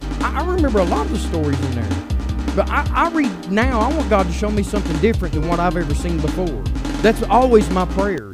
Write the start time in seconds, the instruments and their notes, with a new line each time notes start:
Already playing: sub bass G1
0.01 snare, closed hi-hat
0.11 snare
0.20 sub bass C2, snare, closed hi-hat
0.39 synth pluck F4, closed hi-hat
0.49 synth pluck F4
0.58 sub bass C2, analog synth pad A#3 D4 D#4 G4, kick, closed hi-hat
0.68 snare
0.77 synth pluck D#4, snare, closed hi-hat
0.82 snare, closed hi-hat
0.87 synth pluck D#4, snare, closed hi-hat
0.92 snare, closed hi-hat
0.96 synth pluck D#4, snare, closed hi-hat
1.06 snare
1.15 closed hi-hat
1.25 snare
1.34 sub bass F2, closed hi-hat
1.44 snare
1.53 snare, closed hi-hat
1.63 snare, closed hi-hat
1.72 closed hi-hat
1.82 snare
1.91 snare, closed hi-hat
2.10 sub bass C2, analog synth pad A#3 D4 D#4 G4, kick, closed hi-hat
2.20 snare
2.29 kick, closed hi-hat
2.39 snare
2.48 snare, closed hi-hat
2.67 closed hi-hat
2.77 snare
2.86 kick, closed hi-hat
2.96 snare
3.05 snare, closed hi-hat
3.15 snare
3.24 snare, closed hi-hat
3.43 closed hi-hat
3.62 sub bass C2, analog synth pad A#3 D4 D#4 G4, kick, closed hi-hat
3.72 snare
3.81 snare, closed hi-hat
3.91 snare, closed hi-hat
4.00 snare, closed hi-hat
4.10 snare
4.19 snare, closed hi-hat
4.38 sub bass A#1, closed hi-hat
4.48 snare
4.57 kick, closed hi-hat
4.67 snare
4.76 snare, closed hi-hat
4.85 snare, closed hi-hat
4.90 snare, closed hi-hat
4.95 sub bass D#2, snare, closed hi-hat
5.14 sub bass F1, analog synth pad G#3 C4 D#4 G4, kick, closed hi-hat
5.24 snare
5.33 synth pluck A#4, kick, closed hi-hat
5.42 synth pluck F4, snare
5.52 snare, closed hi-hat
5.62 synth pluck D#4
5.71 synth pluck D#4, closed hi-hat
5.81 snare
5.90 sub bass C2, kick, closed hi-hat
5.99 snare
6.09 snare, closed hi-hat
6.18 synth pluck D#4, snare
6.28 sub bass F1, snare, closed hi-hat
6.47 closed hi-hat
6.66 sub bass F1, analog synth pad G#3 C4 D#4 G4, kick, closed hi-hat
6.75 snare
6.85 synth pluck D#4, snare, closed hi-hat
6.90 snare, closed hi-hat
6.94 synth pluck D#4, snare, closed hi-hat
6.99 snare, closed hi-hat
7.04 snare, closed hi-hat
7.13 synth pluck F4, snare
7.23 closed hi-hat
7.32 snare
7.42 sub bass A#1, closed hi-hat
7.51 snare
7.61 snare, closed hi-hat
7.71 snare, closed hi-hat
7.80 closed hi-hat
7.90 snare
7.99 snare, closed hi-hat